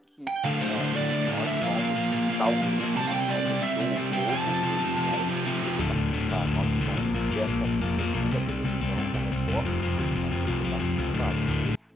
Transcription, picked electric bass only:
0, 0, Header, 1, 2, 480
1, 0, Start_track
1, 0, Key_signature, -1, "minor"
1, 0, Tempo, 334635
1, 634, Time_signature, 4, 2, 24, 8
1, 16860, End_track
2, 0, Start_track
2, 0, Title_t, "Picked electric bass"
2, 0, Program_c, 0, 34
2, 8313, Note_on_c, 0, 26, 94
2, 8491, Note_off_c, 0, 26, 0
2, 8556, Note_on_c, 0, 26, 91
2, 8733, Note_off_c, 0, 26, 0
2, 8792, Note_on_c, 0, 26, 87
2, 8971, Note_off_c, 0, 26, 0
2, 9031, Note_on_c, 0, 33, 90
2, 9210, Note_off_c, 0, 33, 0
2, 9270, Note_on_c, 0, 26, 91
2, 9449, Note_off_c, 0, 26, 0
2, 9512, Note_on_c, 0, 26, 90
2, 9691, Note_off_c, 0, 26, 0
2, 9768, Note_on_c, 0, 36, 94
2, 9941, Note_off_c, 0, 36, 0
2, 10001, Note_on_c, 0, 34, 89
2, 10176, Note_off_c, 0, 34, 0
2, 10244, Note_on_c, 0, 34, 92
2, 10418, Note_off_c, 0, 34, 0
2, 10486, Note_on_c, 0, 43, 86
2, 10659, Note_off_c, 0, 43, 0
2, 10721, Note_on_c, 0, 34, 87
2, 10896, Note_off_c, 0, 34, 0
2, 10963, Note_on_c, 0, 34, 92
2, 11137, Note_off_c, 0, 34, 0
2, 11206, Note_on_c, 0, 29, 93
2, 11379, Note_off_c, 0, 29, 0
2, 11437, Note_on_c, 0, 41, 90
2, 11613, Note_off_c, 0, 41, 0
2, 11690, Note_on_c, 0, 35, 92
2, 11861, Note_off_c, 0, 35, 0
2, 11926, Note_on_c, 0, 36, 90
2, 12098, Note_off_c, 0, 36, 0
2, 12161, Note_on_c, 0, 36, 93
2, 12335, Note_off_c, 0, 36, 0
2, 12396, Note_on_c, 0, 36, 84
2, 12571, Note_off_c, 0, 36, 0
2, 12643, Note_on_c, 0, 36, 88
2, 12815, Note_off_c, 0, 36, 0
2, 12881, Note_on_c, 0, 43, 90
2, 13053, Note_off_c, 0, 43, 0
2, 13111, Note_on_c, 0, 36, 84
2, 13287, Note_off_c, 0, 36, 0
2, 13349, Note_on_c, 0, 36, 91
2, 13525, Note_off_c, 0, 36, 0
2, 13586, Note_on_c, 0, 28, 93
2, 13763, Note_off_c, 0, 28, 0
2, 13834, Note_on_c, 0, 29, 89
2, 14008, Note_off_c, 0, 29, 0
2, 14074, Note_on_c, 0, 29, 94
2, 14248, Note_off_c, 0, 29, 0
2, 14315, Note_on_c, 0, 38, 86
2, 14488, Note_off_c, 0, 38, 0
2, 14562, Note_on_c, 0, 29, 87
2, 14732, Note_off_c, 0, 29, 0
2, 14802, Note_on_c, 0, 29, 87
2, 14972, Note_off_c, 0, 29, 0
2, 15039, Note_on_c, 0, 36, 91
2, 15210, Note_off_c, 0, 36, 0
2, 15280, Note_on_c, 0, 36, 87
2, 15450, Note_off_c, 0, 36, 0
2, 15513, Note_on_c, 0, 41, 89
2, 15685, Note_off_c, 0, 41, 0
2, 15756, Note_on_c, 0, 37, 84
2, 15927, Note_off_c, 0, 37, 0
2, 15988, Note_on_c, 0, 26, 87
2, 16162, Note_off_c, 0, 26, 0
2, 16226, Note_on_c, 0, 26, 85
2, 16400, Note_off_c, 0, 26, 0
2, 16470, Note_on_c, 0, 26, 84
2, 16643, Note_off_c, 0, 26, 0
2, 16715, Note_on_c, 0, 33, 94
2, 16860, Note_off_c, 0, 33, 0
2, 16860, End_track
0, 0, End_of_file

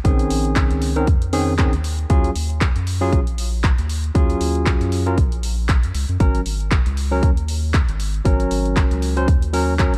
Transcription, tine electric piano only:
0, 0, Header, 1, 2, 480
1, 0, Start_track
1, 0, Tempo, 512821
1, 46, Time_signature, 4, 2, 24, 8
1, 9334, End_track
2, 0, Start_track
2, 0, Title_t, "Tine electric piano"
2, 0, Program_c, 0, 4
2, 39, Note_on_c, 0, 51, 83
2, 43, Note_on_c, 0, 60, 74
2, 47, Note_on_c, 0, 61, 75
2, 51, Note_on_c, 0, 68, 87
2, 865, Note_off_c, 0, 51, 0
2, 867, Note_off_c, 0, 60, 0
2, 869, Note_off_c, 0, 61, 0
2, 871, Note_off_c, 0, 68, 0
2, 898, Note_on_c, 0, 51, 79
2, 899, Note_on_c, 0, 60, 69
2, 901, Note_on_c, 0, 61, 65
2, 903, Note_on_c, 0, 70, 81
2, 994, Note_off_c, 0, 51, 0
2, 995, Note_off_c, 0, 60, 0
2, 996, Note_off_c, 0, 61, 0
2, 997, Note_off_c, 0, 70, 0
2, 1242, Note_on_c, 0, 51, 89
2, 1243, Note_on_c, 0, 60, 79
2, 1246, Note_on_c, 0, 61, 80
2, 1247, Note_on_c, 0, 68, 98
2, 1427, Note_off_c, 0, 51, 0
2, 1428, Note_off_c, 0, 60, 0
2, 1429, Note_off_c, 0, 61, 0
2, 1430, Note_off_c, 0, 68, 0
2, 1482, Note_on_c, 0, 51, 79
2, 1484, Note_on_c, 0, 60, 71
2, 1486, Note_on_c, 0, 61, 72
2, 1488, Note_on_c, 0, 68, 82
2, 1608, Note_off_c, 0, 51, 0
2, 1609, Note_off_c, 0, 60, 0
2, 1610, Note_off_c, 0, 61, 0
2, 1610, Note_off_c, 0, 68, 0
2, 1962, Note_on_c, 0, 54, 82
2, 1964, Note_on_c, 0, 61, 73
2, 1966, Note_on_c, 0, 65, 74
2, 1968, Note_on_c, 0, 68, 94
2, 2147, Note_off_c, 0, 54, 0
2, 2148, Note_off_c, 0, 61, 0
2, 2149, Note_off_c, 0, 65, 0
2, 2150, Note_off_c, 0, 68, 0
2, 2818, Note_on_c, 0, 54, 84
2, 2819, Note_on_c, 0, 61, 76
2, 2822, Note_on_c, 0, 65, 75
2, 2823, Note_on_c, 0, 68, 91
2, 2986, Note_off_c, 0, 54, 0
2, 2987, Note_off_c, 0, 61, 0
2, 2988, Note_off_c, 0, 65, 0
2, 2989, Note_off_c, 0, 68, 0
2, 3880, Note_on_c, 0, 54, 82
2, 3883, Note_on_c, 0, 61, 73
2, 3888, Note_on_c, 0, 65, 77
2, 3891, Note_on_c, 0, 68, 91
2, 4706, Note_off_c, 0, 54, 0
2, 4708, Note_off_c, 0, 61, 0
2, 4710, Note_off_c, 0, 65, 0
2, 4712, Note_off_c, 0, 68, 0
2, 4738, Note_on_c, 0, 54, 75
2, 4739, Note_on_c, 0, 61, 67
2, 4741, Note_on_c, 0, 65, 66
2, 4744, Note_on_c, 0, 70, 77
2, 4835, Note_off_c, 0, 54, 0
2, 4835, Note_off_c, 0, 61, 0
2, 4836, Note_off_c, 0, 65, 0
2, 4837, Note_off_c, 0, 70, 0
2, 5802, Note_on_c, 0, 54, 81
2, 5805, Note_on_c, 0, 61, 73
2, 5808, Note_on_c, 0, 70, 92
2, 5987, Note_off_c, 0, 54, 0
2, 5989, Note_off_c, 0, 61, 0
2, 5990, Note_off_c, 0, 70, 0
2, 6658, Note_on_c, 0, 54, 83
2, 6661, Note_on_c, 0, 61, 78
2, 6664, Note_on_c, 0, 70, 87
2, 6826, Note_off_c, 0, 54, 0
2, 6828, Note_off_c, 0, 61, 0
2, 6829, Note_off_c, 0, 70, 0
2, 7719, Note_on_c, 0, 54, 81
2, 7725, Note_on_c, 0, 61, 77
2, 7731, Note_on_c, 0, 70, 89
2, 8545, Note_off_c, 0, 54, 0
2, 8548, Note_off_c, 0, 61, 0
2, 8551, Note_off_c, 0, 70, 0
2, 8578, Note_on_c, 0, 54, 74
2, 8581, Note_on_c, 0, 61, 67
2, 8584, Note_on_c, 0, 72, 84
2, 8675, Note_off_c, 0, 54, 0
2, 8676, Note_off_c, 0, 61, 0
2, 8678, Note_off_c, 0, 72, 0
2, 8923, Note_on_c, 0, 54, 93
2, 8925, Note_on_c, 0, 61, 85
2, 8928, Note_on_c, 0, 70, 96
2, 9107, Note_off_c, 0, 54, 0
2, 9109, Note_off_c, 0, 61, 0
2, 9110, Note_off_c, 0, 70, 0
2, 9163, Note_on_c, 0, 54, 79
2, 9166, Note_on_c, 0, 61, 69
2, 9169, Note_on_c, 0, 70, 90
2, 9288, Note_off_c, 0, 54, 0
2, 9289, Note_off_c, 0, 61, 0
2, 9291, Note_off_c, 0, 70, 0
2, 9334, End_track
0, 0, End_of_file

